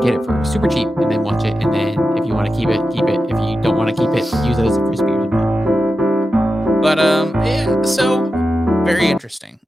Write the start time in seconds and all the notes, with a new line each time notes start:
Already playing: A3 B3 C4 G4
0.29 D2
0.62 F3 C4 D4 E4
0.97 F3 C4 D4 E4
1.30 A1
1.63 F3 C4 D4 E4
1.96 F3 C4 D4 E4
2.30 A1
2.64 F3 C4 D4 E4
2.97 F3 C4 D4 E4
3.31 A1
3.64 F3 C4 D4 E4
3.97 F3 C4 D4 E4
4.33 D2
4.65 G3 C4 D4 E4
4.98 G3 C4 D4 E4
5.32 A1 A2
5.65 G3 C4 D4 E4
5.98 G3 C4 D4 E4
6.33 A1 A2
6.65 G3 C4 D4 E4
6.99 G3 C4 D4 E4
7.34 A1
7.66 G3 C4 D4 E4
7.99 G3 C4 D4 E4
8.33 E2
8.66 F#3 A3 D4 E4
8.99 F#3 A3 D4 E4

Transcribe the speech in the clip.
get it for super cheap, and then watch it. And then if you want to keep it, keep it. If you don't want to keep it, use it as a frisbee or something. But um yeah, so very interesting.